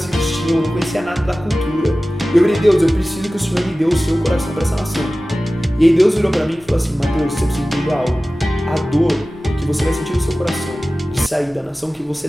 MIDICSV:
0, 0, Header, 1, 4, 480
1, 0, Start_track
1, 0, Tempo, 690449
1, 88, Time_signature, 4, 2, 24, 8
1, 7829, End_track
2, 0, Start_track
2, 0, Title_t, "Nylon-string guitar"
2, 0, Program_c, 0, 24
2, 0, Note_on_c, 0, 53, 67
2, 0, Note_on_c, 0, 56, 65
2, 0, Note_on_c, 0, 63, 69
2, 0, Note_on_c, 0, 67, 69
2, 81, Note_on_c, 0, 43, 82
2, 86, Note_off_c, 0, 56, 0
2, 88, Note_off_c, 0, 53, 0
2, 88, Note_off_c, 0, 63, 0
2, 91, Note_on_c, 0, 53, 91
2, 100, Note_on_c, 0, 58, 96
2, 105, Note_on_c, 0, 62, 85
2, 111, Note_off_c, 0, 67, 0
2, 1034, Note_off_c, 0, 43, 0
2, 1041, Note_off_c, 0, 53, 0
2, 1042, Note_on_c, 0, 43, 68
2, 1044, Note_off_c, 0, 58, 0
2, 1047, Note_off_c, 0, 62, 0
2, 1049, Note_on_c, 0, 53, 75
2, 1053, Note_on_c, 0, 58, 77
2, 1055, Note_on_c, 0, 62, 73
2, 1516, Note_off_c, 0, 43, 0
2, 1523, Note_off_c, 0, 53, 0
2, 1525, Note_on_c, 0, 43, 70
2, 1528, Note_off_c, 0, 58, 0
2, 1531, Note_off_c, 0, 62, 0
2, 1531, Note_on_c, 0, 53, 69
2, 1536, Note_on_c, 0, 58, 75
2, 1540, Note_on_c, 0, 62, 80
2, 1757, Note_off_c, 0, 62, 0
2, 1759, Note_on_c, 0, 63, 81
2, 1764, Note_off_c, 0, 58, 0
2, 1766, Note_off_c, 0, 43, 0
2, 1767, Note_on_c, 0, 60, 62
2, 1769, Note_off_c, 0, 53, 0
2, 1773, Note_on_c, 0, 55, 62
2, 1781, Note_on_c, 0, 44, 60
2, 2714, Note_off_c, 0, 63, 0
2, 2721, Note_off_c, 0, 60, 0
2, 2722, Note_on_c, 0, 63, 61
2, 2726, Note_off_c, 0, 55, 0
2, 2729, Note_on_c, 0, 60, 54
2, 2734, Note_off_c, 0, 44, 0
2, 2734, Note_on_c, 0, 55, 50
2, 2962, Note_off_c, 0, 55, 0
2, 2963, Note_on_c, 0, 44, 70
2, 2965, Note_off_c, 0, 63, 0
2, 2966, Note_off_c, 0, 60, 0
2, 2971, Note_on_c, 0, 55, 69
2, 2974, Note_on_c, 0, 60, 72
2, 2977, Note_on_c, 0, 63, 80
2, 3433, Note_off_c, 0, 44, 0
2, 3438, Note_off_c, 0, 55, 0
2, 3441, Note_on_c, 0, 44, 77
2, 3443, Note_off_c, 0, 60, 0
2, 3445, Note_off_c, 0, 63, 0
2, 3446, Note_on_c, 0, 55, 74
2, 3451, Note_on_c, 0, 60, 67
2, 3453, Note_on_c, 0, 63, 81
2, 3678, Note_off_c, 0, 63, 0
2, 3681, Note_on_c, 0, 62, 66
2, 3684, Note_off_c, 0, 44, 0
2, 3687, Note_off_c, 0, 55, 0
2, 3688, Note_off_c, 0, 60, 0
2, 3690, Note_on_c, 0, 56, 70
2, 3697, Note_on_c, 0, 53, 62
2, 3705, Note_on_c, 0, 46, 57
2, 4876, Note_off_c, 0, 46, 0
2, 4884, Note_on_c, 0, 46, 67
2, 4885, Note_off_c, 0, 53, 0
2, 4885, Note_off_c, 0, 62, 0
2, 4888, Note_on_c, 0, 53, 66
2, 4890, Note_off_c, 0, 56, 0
2, 4893, Note_on_c, 0, 56, 74
2, 4898, Note_on_c, 0, 62, 79
2, 5352, Note_off_c, 0, 46, 0
2, 5360, Note_on_c, 0, 46, 74
2, 5365, Note_off_c, 0, 53, 0
2, 5367, Note_off_c, 0, 56, 0
2, 5367, Note_on_c, 0, 53, 72
2, 5368, Note_off_c, 0, 62, 0
2, 5369, Note_on_c, 0, 56, 70
2, 5376, Note_on_c, 0, 62, 78
2, 5840, Note_off_c, 0, 53, 0
2, 5843, Note_on_c, 0, 53, 70
2, 5844, Note_off_c, 0, 56, 0
2, 5845, Note_off_c, 0, 46, 0
2, 5846, Note_off_c, 0, 62, 0
2, 5847, Note_on_c, 0, 56, 92
2, 5849, Note_on_c, 0, 63, 94
2, 5853, Note_on_c, 0, 67, 93
2, 6562, Note_off_c, 0, 67, 0
2, 6565, Note_on_c, 0, 67, 58
2, 6566, Note_off_c, 0, 63, 0
2, 6568, Note_off_c, 0, 56, 0
2, 6574, Note_on_c, 0, 63, 55
2, 6581, Note_on_c, 0, 56, 55
2, 6586, Note_off_c, 0, 53, 0
2, 6802, Note_off_c, 0, 56, 0
2, 6805, Note_off_c, 0, 63, 0
2, 6805, Note_on_c, 0, 53, 69
2, 6807, Note_off_c, 0, 67, 0
2, 6810, Note_on_c, 0, 56, 66
2, 6814, Note_on_c, 0, 63, 70
2, 6820, Note_on_c, 0, 67, 69
2, 7278, Note_off_c, 0, 53, 0
2, 7278, Note_off_c, 0, 56, 0
2, 7281, Note_on_c, 0, 53, 74
2, 7283, Note_off_c, 0, 63, 0
2, 7287, Note_on_c, 0, 56, 77
2, 7291, Note_on_c, 0, 63, 74
2, 7294, Note_off_c, 0, 67, 0
2, 7297, Note_on_c, 0, 67, 75
2, 7766, Note_on_c, 0, 43, 95
2, 7769, Note_off_c, 0, 56, 0
2, 7770, Note_off_c, 0, 53, 0
2, 7771, Note_off_c, 0, 63, 0
2, 7773, Note_on_c, 0, 53, 80
2, 7773, Note_on_c, 0, 58, 92
2, 7778, Note_on_c, 0, 62, 90
2, 7794, Note_off_c, 0, 67, 0
2, 7829, Note_off_c, 0, 43, 0
2, 7829, Note_off_c, 0, 53, 0
2, 7829, Note_off_c, 0, 58, 0
2, 7829, Note_off_c, 0, 62, 0
2, 7829, End_track
3, 0, Start_track
3, 0, Title_t, "Picked electric bass"
3, 0, Program_c, 1, 34
3, 94, Note_on_c, 1, 31, 107
3, 379, Note_off_c, 1, 31, 0
3, 455, Note_on_c, 1, 34, 80
3, 644, Note_off_c, 1, 34, 0
3, 813, Note_on_c, 1, 31, 93
3, 1099, Note_off_c, 1, 31, 0
3, 1286, Note_on_c, 1, 31, 100
3, 1670, Note_off_c, 1, 31, 0
3, 1774, Note_on_c, 1, 32, 82
3, 2251, Note_off_c, 1, 32, 0
3, 2371, Note_on_c, 1, 34, 94
3, 2561, Note_off_c, 1, 34, 0
3, 2729, Note_on_c, 1, 32, 104
3, 3016, Note_off_c, 1, 32, 0
3, 3204, Note_on_c, 1, 32, 101
3, 3589, Note_off_c, 1, 32, 0
3, 3691, Note_on_c, 1, 34, 95
3, 4170, Note_off_c, 1, 34, 0
3, 4287, Note_on_c, 1, 38, 95
3, 4480, Note_off_c, 1, 38, 0
3, 4652, Note_on_c, 1, 34, 93
3, 4939, Note_off_c, 1, 34, 0
3, 5128, Note_on_c, 1, 34, 95
3, 5513, Note_off_c, 1, 34, 0
3, 5617, Note_on_c, 1, 28, 80
3, 5806, Note_off_c, 1, 28, 0
3, 5850, Note_on_c, 1, 29, 112
3, 6138, Note_off_c, 1, 29, 0
3, 6212, Note_on_c, 1, 32, 85
3, 6403, Note_off_c, 1, 32, 0
3, 6575, Note_on_c, 1, 29, 100
3, 6861, Note_off_c, 1, 29, 0
3, 7050, Note_on_c, 1, 29, 96
3, 7434, Note_off_c, 1, 29, 0
3, 7530, Note_on_c, 1, 30, 81
3, 7722, Note_off_c, 1, 30, 0
3, 7771, Note_on_c, 1, 31, 110
3, 7829, Note_off_c, 1, 31, 0
3, 7829, End_track
4, 0, Start_track
4, 0, Title_t, "Drums"
4, 90, Note_on_c, 9, 42, 86
4, 91, Note_on_c, 9, 36, 120
4, 160, Note_off_c, 9, 36, 0
4, 160, Note_off_c, 9, 42, 0
4, 215, Note_on_c, 9, 42, 34
4, 284, Note_off_c, 9, 42, 0
4, 337, Note_on_c, 9, 42, 78
4, 407, Note_off_c, 9, 42, 0
4, 449, Note_on_c, 9, 42, 43
4, 518, Note_off_c, 9, 42, 0
4, 567, Note_on_c, 9, 42, 75
4, 570, Note_on_c, 9, 38, 106
4, 637, Note_off_c, 9, 42, 0
4, 639, Note_off_c, 9, 38, 0
4, 805, Note_on_c, 9, 42, 71
4, 811, Note_on_c, 9, 36, 92
4, 875, Note_off_c, 9, 42, 0
4, 880, Note_off_c, 9, 36, 0
4, 922, Note_on_c, 9, 42, 49
4, 991, Note_off_c, 9, 42, 0
4, 1047, Note_on_c, 9, 42, 91
4, 1050, Note_on_c, 9, 36, 109
4, 1116, Note_off_c, 9, 42, 0
4, 1119, Note_off_c, 9, 36, 0
4, 1287, Note_on_c, 9, 36, 85
4, 1292, Note_on_c, 9, 42, 52
4, 1356, Note_off_c, 9, 36, 0
4, 1362, Note_off_c, 9, 42, 0
4, 1411, Note_on_c, 9, 42, 64
4, 1480, Note_off_c, 9, 42, 0
4, 1527, Note_on_c, 9, 42, 79
4, 1535, Note_on_c, 9, 38, 120
4, 1597, Note_off_c, 9, 42, 0
4, 1605, Note_off_c, 9, 38, 0
4, 1655, Note_on_c, 9, 42, 32
4, 1724, Note_off_c, 9, 42, 0
4, 1772, Note_on_c, 9, 42, 73
4, 1842, Note_off_c, 9, 42, 0
4, 1887, Note_on_c, 9, 42, 51
4, 1957, Note_off_c, 9, 42, 0
4, 2005, Note_on_c, 9, 42, 88
4, 2007, Note_on_c, 9, 36, 122
4, 2074, Note_off_c, 9, 42, 0
4, 2076, Note_off_c, 9, 36, 0
4, 2131, Note_on_c, 9, 42, 37
4, 2201, Note_off_c, 9, 42, 0
4, 2253, Note_on_c, 9, 42, 80
4, 2322, Note_off_c, 9, 42, 0
4, 2358, Note_on_c, 9, 42, 44
4, 2428, Note_off_c, 9, 42, 0
4, 2480, Note_on_c, 9, 42, 81
4, 2482, Note_on_c, 9, 38, 108
4, 2550, Note_off_c, 9, 42, 0
4, 2552, Note_off_c, 9, 38, 0
4, 2718, Note_on_c, 9, 42, 74
4, 2727, Note_on_c, 9, 36, 86
4, 2788, Note_off_c, 9, 42, 0
4, 2797, Note_off_c, 9, 36, 0
4, 2839, Note_on_c, 9, 42, 47
4, 2909, Note_off_c, 9, 42, 0
4, 2960, Note_on_c, 9, 42, 90
4, 2966, Note_on_c, 9, 36, 95
4, 3029, Note_off_c, 9, 42, 0
4, 3036, Note_off_c, 9, 36, 0
4, 3202, Note_on_c, 9, 36, 89
4, 3202, Note_on_c, 9, 42, 54
4, 3271, Note_off_c, 9, 36, 0
4, 3272, Note_off_c, 9, 42, 0
4, 3320, Note_on_c, 9, 42, 63
4, 3390, Note_off_c, 9, 42, 0
4, 3438, Note_on_c, 9, 42, 82
4, 3446, Note_on_c, 9, 38, 115
4, 3508, Note_off_c, 9, 42, 0
4, 3515, Note_off_c, 9, 38, 0
4, 3569, Note_on_c, 9, 42, 36
4, 3638, Note_off_c, 9, 42, 0
4, 3681, Note_on_c, 9, 42, 71
4, 3751, Note_off_c, 9, 42, 0
4, 3799, Note_on_c, 9, 42, 47
4, 3868, Note_off_c, 9, 42, 0
4, 3918, Note_on_c, 9, 42, 88
4, 3924, Note_on_c, 9, 36, 118
4, 3987, Note_off_c, 9, 42, 0
4, 3994, Note_off_c, 9, 36, 0
4, 4170, Note_on_c, 9, 42, 82
4, 4240, Note_off_c, 9, 42, 0
4, 4283, Note_on_c, 9, 42, 52
4, 4353, Note_off_c, 9, 42, 0
4, 4402, Note_on_c, 9, 42, 81
4, 4404, Note_on_c, 9, 38, 104
4, 4471, Note_off_c, 9, 42, 0
4, 4474, Note_off_c, 9, 38, 0
4, 4531, Note_on_c, 9, 42, 33
4, 4600, Note_off_c, 9, 42, 0
4, 4647, Note_on_c, 9, 42, 67
4, 4651, Note_on_c, 9, 36, 89
4, 4717, Note_off_c, 9, 42, 0
4, 4720, Note_off_c, 9, 36, 0
4, 4765, Note_on_c, 9, 42, 51
4, 4834, Note_off_c, 9, 42, 0
4, 4884, Note_on_c, 9, 42, 91
4, 4891, Note_on_c, 9, 36, 105
4, 4954, Note_off_c, 9, 42, 0
4, 4960, Note_off_c, 9, 36, 0
4, 4998, Note_on_c, 9, 42, 34
4, 5068, Note_off_c, 9, 42, 0
4, 5126, Note_on_c, 9, 36, 93
4, 5132, Note_on_c, 9, 42, 59
4, 5195, Note_off_c, 9, 36, 0
4, 5201, Note_off_c, 9, 42, 0
4, 5247, Note_on_c, 9, 42, 62
4, 5253, Note_on_c, 9, 38, 37
4, 5316, Note_off_c, 9, 42, 0
4, 5322, Note_off_c, 9, 38, 0
4, 5362, Note_on_c, 9, 42, 81
4, 5370, Note_on_c, 9, 38, 126
4, 5432, Note_off_c, 9, 42, 0
4, 5440, Note_off_c, 9, 38, 0
4, 5491, Note_on_c, 9, 42, 36
4, 5561, Note_off_c, 9, 42, 0
4, 5608, Note_on_c, 9, 42, 66
4, 5614, Note_on_c, 9, 36, 94
4, 5677, Note_off_c, 9, 42, 0
4, 5683, Note_off_c, 9, 36, 0
4, 5727, Note_on_c, 9, 42, 49
4, 5796, Note_off_c, 9, 42, 0
4, 5843, Note_on_c, 9, 42, 87
4, 5849, Note_on_c, 9, 36, 118
4, 5913, Note_off_c, 9, 42, 0
4, 5918, Note_off_c, 9, 36, 0
4, 5970, Note_on_c, 9, 42, 33
4, 6040, Note_off_c, 9, 42, 0
4, 6094, Note_on_c, 9, 42, 77
4, 6164, Note_off_c, 9, 42, 0
4, 6207, Note_on_c, 9, 42, 47
4, 6277, Note_off_c, 9, 42, 0
4, 6324, Note_on_c, 9, 42, 80
4, 6326, Note_on_c, 9, 38, 110
4, 6393, Note_off_c, 9, 42, 0
4, 6396, Note_off_c, 9, 38, 0
4, 6567, Note_on_c, 9, 42, 68
4, 6572, Note_on_c, 9, 36, 87
4, 6637, Note_off_c, 9, 42, 0
4, 6641, Note_off_c, 9, 36, 0
4, 6686, Note_on_c, 9, 42, 47
4, 6756, Note_off_c, 9, 42, 0
4, 6808, Note_on_c, 9, 42, 90
4, 6812, Note_on_c, 9, 36, 95
4, 6877, Note_off_c, 9, 42, 0
4, 6882, Note_off_c, 9, 36, 0
4, 7048, Note_on_c, 9, 36, 92
4, 7054, Note_on_c, 9, 42, 55
4, 7117, Note_off_c, 9, 36, 0
4, 7123, Note_off_c, 9, 42, 0
4, 7166, Note_on_c, 9, 42, 66
4, 7235, Note_off_c, 9, 42, 0
4, 7281, Note_on_c, 9, 42, 81
4, 7289, Note_on_c, 9, 38, 122
4, 7351, Note_off_c, 9, 42, 0
4, 7359, Note_off_c, 9, 38, 0
4, 7411, Note_on_c, 9, 42, 33
4, 7481, Note_off_c, 9, 42, 0
4, 7527, Note_on_c, 9, 42, 74
4, 7596, Note_off_c, 9, 42, 0
4, 7643, Note_on_c, 9, 42, 51
4, 7713, Note_off_c, 9, 42, 0
4, 7767, Note_on_c, 9, 42, 81
4, 7770, Note_on_c, 9, 36, 121
4, 7829, Note_off_c, 9, 36, 0
4, 7829, Note_off_c, 9, 42, 0
4, 7829, End_track
0, 0, End_of_file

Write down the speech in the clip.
se vestiam, eu não conhecia nada da cultura. E eu falei, Deus, eu preciso que o Senhor me dê o seu coração para essa nação. E aí Deus virou para mim e falou assim, Mateus, você precisa entender algo. A dor que você vai sentir no seu coração de sair da nação que você